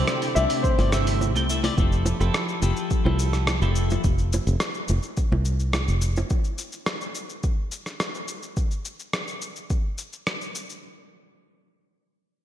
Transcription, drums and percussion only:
0.08 cross-stick medium
0.08 cabasa soft
0.22 open hi-hat soft
0.22 cabasa soft
0.36 high bongo medium
0.36 cabasa medium
0.50 open hi-hat medium
0.50 cabasa soft
0.64 kick loud
0.64 cabasa soft
0.79 open hi-hat soft
0.79 high bongo medium
0.79 cabasa soft
0.92 cross-stick medium
0.92 cabasa medium
1.07 open hi-hat medium
1.07 cabasa soft
1.21 high bongo medium
1.21 cabasa soft
1.36 cabasa soft
1.50 cabasa medium
1.64 open hi-hat medium
1.64 high bongo medium
1.64 cabasa soft
1.78 kick loud
1.78 cabasa soft
1.92 cabasa soft
2.06 high bongo medium
2.06 cabasa medium
2.21 cabasa soft
2.34 cross-stick medium
2.34 cabasa soft
2.49 cabasa soft
2.62 high bongo medium
2.62 cabasa medium
2.77 cabasa soft
2.90 kick loud
2.90 cabasa soft
3.06 high bongo medium
3.19 cabasa medium
3.33 cross-stick soft
3.33 cabasa soft
3.47 cross-stick medium
3.47 high bongo medium
3.47 cabasa soft
3.62 cabasa soft
3.76 cabasa medium
3.90 high bongo medium
3.90 cabasa soft
4.04 kick loud
4.04 cabasa soft
4.18 cabasa soft
4.33 high bongo medium
4.33 cabasa medium
4.47 cabasa soft
4.60 cross-stick loud
4.60 cabasa soft
4.74 cabasa soft
4.88 high bongo medium
4.88 cabasa medium
5.03 cabasa soft
5.17 kick loud
5.17 cabasa soft
5.32 high bongo medium
5.45 cabasa medium
5.60 cabasa soft
5.73 cross-stick medium
5.73 high bongo medium
5.73 cabasa soft
5.88 cabasa soft
6.01 cabasa medium
6.16 high bongo medium
6.16 cabasa soft
6.30 kick loud
6.30 cabasa soft
6.44 cabasa soft
6.58 cabasa medium
6.72 cabasa soft
6.86 cross-stick loud
6.86 cabasa soft
7.01 cabasa soft
7.15 cabasa medium
7.29 cabasa soft
7.43 kick loud
7.43 cabasa soft
7.72 cabasa medium
7.86 cross-stick soft
7.86 cabasa soft
8.00 cross-stick medium
8.00 cabasa soft
8.15 cabasa soft
8.28 cabasa medium
8.43 cabasa soft
8.57 kick loud
8.57 cabasa soft
8.71 cabasa soft
8.85 cabasa medium
9.00 cabasa soft
9.13 cross-stick medium
9.13 cabasa soft
9.28 cabasa soft
9.42 cabasa medium
9.56 cabasa soft
9.70 kick loud
9.70 cabasa soft
9.98 cabasa medium
10.13 cabasa soft
10.27 cross-stick medium
10.27 cabasa soft
10.41 cabasa soft
10.55 cabasa medium
10.70 cabasa soft

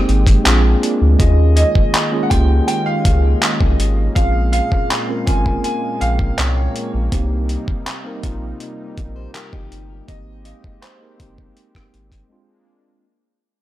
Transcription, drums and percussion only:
0.09 closed hi-hat soft
0.27 kick loud
0.27 closed hi-hat medium
0.45 clap loud
0.45 closed hi-hat medium
0.83 closed hi-hat medium
1.20 kick loud
1.20 closed hi-hat medium
1.57 closed hi-hat medium
1.75 kick loud
1.94 clap loud
1.94 closed hi-hat medium
2.31 kick loud
2.31 closed hi-hat medium
2.68 closed hi-hat medium
3.05 kick loud
3.05 closed hi-hat medium
3.42 clap loud
3.42 closed hi-hat medium
3.61 kick loud
3.80 closed hi-hat medium
4.16 kick loud
4.16 closed hi-hat medium
4.53 closed hi-hat medium
4.72 kick loud
4.91 clap loud
4.91 closed hi-hat medium
5.27 kick loud
5.27 closed hi-hat medium
5.46 kick medium
5.64 closed hi-hat medium
6.01 closed hi-hat medium
6.19 kick medium
6.38 clap loud
6.38 closed hi-hat medium
6.76 closed hi-hat medium
7.12 kick loud
7.12 closed hi-hat medium
7.49 closed hi-hat medium
7.68 kick loud
7.86 clap loud
7.86 closed hi-hat medium
8.23 kick loud
8.23 closed hi-hat medium
8.60 closed hi-hat medium
8.97 kick loud
8.97 closed hi-hat medium
9.34 clap loud
9.34 closed hi-hat medium
9.53 kick loud
9.72 closed hi-hat medium
10.08 kick loud
10.08 closed hi-hat medium
10.45 closed hi-hat medium
10.64 kick loud
10.83 clap loud
10.83 closed hi-hat medium
11.20 kick loud
11.20 closed hi-hat medium
11.38 kick medium
11.57 closed hi-hat medium
11.75 kick loud
11.75 cross-stick loud
11.94 closed hi-hat soft
12.12 kick medium
12.12 closed hi-hat medium

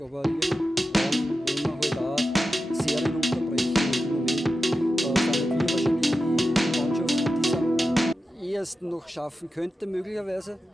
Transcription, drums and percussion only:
0.25 kick loud
0.42 closed hi-hat medium
0.52 kick medium
0.77 kick medium
0.77 closed hi-hat medium
0.95 snare loud
1.12 closed hi-hat medium
1.47 closed hi-hat medium
1.57 closed hi-hat soft
1.65 kick loud
1.82 closed hi-hat medium
1.92 kick medium
2.18 closed hi-hat medium
2.35 snare loud
2.53 closed hi-hat medium
2.80 kick loud
2.88 closed hi-hat medium
2.97 closed hi-hat soft
3.05 kick loud
3.23 closed hi-hat medium
3.32 kick loud
3.58 kick medium
3.58 closed hi-hat medium
3.76 snare loud
3.93 closed hi-hat medium
4.28 closed hi-hat medium
4.38 closed hi-hat soft
4.46 kick loud
4.63 closed hi-hat medium
4.72 kick loud
4.98 closed hi-hat medium
5.16 snare loud
5.33 closed hi-hat medium
5.60 kick loud
5.68 closed hi-hat medium
5.78 closed hi-hat soft
5.86 kick loud
6.03 closed hi-hat medium
6.13 kick loud
6.38 kick medium
6.38 closed hi-hat medium
6.56 snare loud
6.74 closed hi-hat medium
7.09 closed hi-hat medium
7.18 closed hi-hat soft
7.26 kick loud
7.44 closed hi-hat medium
7.53 kick loud
7.79 closed hi-hat medium
7.97 snare loud

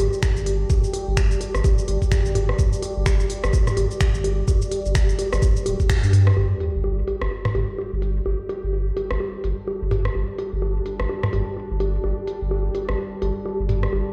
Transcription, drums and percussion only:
0.13 shaker soft
0.22 finger snap medium
0.22 kick loud
0.22 low bongo medium
0.22 shaker medium
0.37 shaker soft
0.46 open hi-hat medium
0.46 low bongo soft
0.70 kick loud
0.70 low bongo medium
0.70 shaker medium
0.84 shaker soft
0.93 open hi-hat medium
0.93 low bongo medium
1.17 finger snap medium
1.17 kick loud
1.17 low bongo soft
1.17 shaker medium
1.31 shaker soft
1.41 open hi-hat medium
1.41 low bongo medium
1.55 cross-stick medium
1.55 shaker soft
1.64 kick loud
1.64 low bongo medium
1.64 shaker medium
1.78 shaker soft
1.88 open hi-hat medium
1.88 low bongo soft
2.02 kick medium
2.02 shaker soft
2.11 finger snap medium
2.11 kick loud
2.11 low bongo medium
2.11 shaker medium
2.26 shaker soft
2.35 mid tom medium
2.35 open hi-hat medium
2.35 low bongo medium
2.49 cross-stick medium
2.59 kick loud
2.59 low bongo soft
2.59 shaker medium
2.73 shaker soft
2.82 open hi-hat medium
2.82 low bongo medium
3.06 finger snap medium
3.06 kick loud
3.06 low bongo medium
3.06 shaker medium
3.20 shaker soft
3.30 open hi-hat medium
3.30 low bongo soft
3.44 cross-stick medium
3.44 shaker soft
3.53 kick loud
3.53 low bongo medium
3.53 shaker medium
3.67 cross-stick medium
3.67 mid tom medium
3.67 shaker soft
3.77 open hi-hat medium
3.77 low bongo medium
3.91 shaker soft
4.01 finger snap medium
4.01 kick loud
4.01 low bongo soft
4.01 shaker medium
4.15 shaker soft
4.24 open hi-hat medium
4.24 low bongo medium
4.48 kick loud
4.48 low bongo medium
4.48 shaker medium
4.62 shaker soft
4.71 open hi-hat medium
4.71 low bongo soft
4.86 shaker soft
4.95 finger snap medium
4.95 kick loud
4.95 low bongo medium
4.95 shaker medium
5.09 shaker soft
5.19 open hi-hat medium
5.19 low bongo medium
5.33 cross-stick medium
5.33 shaker soft
5.42 kick loud
5.42 low bongo soft
5.42 shaker medium
5.56 shaker soft
5.66 open hi-hat medium
5.66 low bongo medium
5.80 kick medium
5.80 shaker soft
5.89 finger snap medium
5.89 kick loud
5.89 low bongo medium
5.89 shaker medium
6.04 shaker soft
6.13 mid tom medium
6.13 open hi-hat medium
6.13 low bongo soft
6.27 cross-stick medium
6.37 low bongo medium
6.60 open hi-hat medium
6.60 low bongo soft
6.84 low bongo medium
7.08 open hi-hat medium
7.08 low bongo medium
7.22 cross-stick medium
7.31 low bongo soft
7.45 cross-stick medium
7.45 mid tom medium
7.55 open hi-hat medium
7.55 low bongo medium
7.78 low bongo medium
8.02 open hi-hat medium
8.02 low bongo soft
8.26 low bongo medium
8.49 open hi-hat medium
8.49 low bongo medium
8.73 low bongo soft
8.97 open hi-hat medium
8.97 low bongo medium
9.11 cross-stick medium
9.20 low bongo medium
9.44 open hi-hat medium
9.44 low bongo soft
9.68 low bongo medium
9.91 mid tom medium
9.91 open hi-hat medium
9.91 low bongo medium
10.05 cross-stick medium
10.15 low bongo soft
10.38 open hi-hat medium
10.38 low bongo medium
10.62 low bongo medium
10.86 open hi-hat medium
10.86 low bongo soft
11.00 cross-stick medium
11.09 low bongo medium
11.23 cross-stick medium
11.23 mid tom medium
11.33 open hi-hat medium
11.33 low bongo medium
11.57 low bongo soft
11.80 open hi-hat medium
11.80 low bongo medium
12.04 low bongo medium
12.27 open hi-hat medium
12.27 low bongo soft
12.51 low bongo medium
12.75 open hi-hat medium
12.75 low bongo medium
12.89 cross-stick medium
12.98 low bongo soft
13.22 open hi-hat medium
13.22 low bongo medium
13.46 low bongo medium
13.69 mid tom medium
13.69 open hi-hat medium
13.69 low bongo soft
13.83 cross-stick medium
13.93 low bongo medium

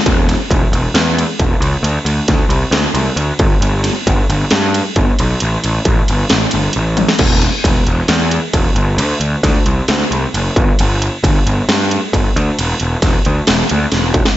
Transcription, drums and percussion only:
0.06 kick loud
0.06 ride loud
0.29 snare soft
0.29 ride medium
0.51 kick medium
0.51 ride loud
0.73 ride medium
0.95 snare loud
0.95 ride loud
1.18 ride medium
1.39 kick medium
1.39 ride medium
1.62 ride medium
1.84 ride loud
2.06 ride medium
2.28 kick medium
2.28 snare soft
2.28 ride loud
2.50 ride medium
2.72 snare loud
2.72 ride medium
2.95 ride medium
3.17 ride medium
3.39 kick loud
3.39 ride medium
3.62 ride loud
3.84 snare soft
3.84 ride medium
4.07 kick medium
4.07 ride loud
4.30 ride medium
4.51 snare loud
4.51 ride medium
4.74 ride medium
4.96 kick medium
4.96 ride medium
5.19 ride medium
5.40 ride loud
5.64 ride medium
5.85 kick medium
5.85 ride medium
6.08 ride medium
6.29 snare loud
6.29 ride medium
6.51 ride medium
6.73 ride medium
6.97 high tom medium
6.97 ride medium
7.08 snare medium
7.19 kick loud
7.19 crash loud
7.42 snare soft
7.42 ride medium
7.64 kick medium
7.64 ride loud
7.87 ride medium
8.08 snare loud
8.08 ride loud
8.31 ride medium
8.53 kick medium
8.53 ride loud
8.76 ride medium
8.98 ride loud
9.21 ride medium
9.43 kick medium
9.43 snare soft
9.43 ride loud
9.66 ride medium
9.88 snare loud
9.88 ride medium
10.12 ride medium
10.34 ride medium
10.56 kick loud
10.56 ride medium
10.79 ride loud
11.02 ride medium
11.24 kick medium
11.24 ride loud
11.47 ride medium
11.69 snare loud
11.69 ride loud
11.91 ride medium
12.13 kick medium
12.13 ride medium
12.37 ride medium
12.59 ride loud
12.80 ride medium
13.02 kick medium
13.02 snare soft
13.02 ride loud
13.25 ride medium
13.47 snare loud
13.47 ride medium
13.69 ride medium
13.92 snare medium
13.92 ride medium
14.14 kick loud
14.14 ride medium
14.25 snare loud

